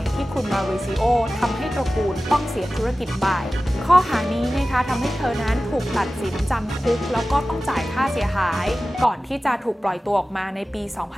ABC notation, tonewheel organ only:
X:1
M:4/4
L:1/16
Q:"Swing" 1/4=133
K:Bmix
V:1 name="Tonewheel organ"
z2 [EG] [^A,CEG] z2 [EG] [A,CEG] z2 [A,CEG] z3 [A,CEG] z | z2 [FG] [B,=DFG] z2 [FB] [B,DFG] z2 [B,DFG] z3 [B,DFG] z | z2 [FA] [CDFA] z2 [FA] [CDFA] z2 [B,=DFG] z3 [B,DFG] z | z2 [FA] [CDFA] z2 [FA] [CDFA] z2 [CEG^A] z3 [CEGA] z |
z2 [FA] [CDFA] z2 [FG] [CDFA] z2 [CDFG] z3 [CDFA] z |]